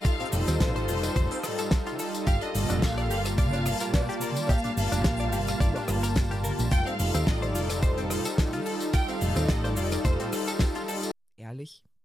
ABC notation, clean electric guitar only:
X:1
M:4/4
L:1/16
Q:"Swing 16ths" 1/4=108
K:Fmix
V:1 name="Clean electric guitar"
F C z C z c F z c C z A z F A z | G D z D z d G z d D z B z G B z | G D z D z d G z d D z B z G B z | F C z C z c F z c C z A z F A z |
F C z C z c F z c C z A z F A z |]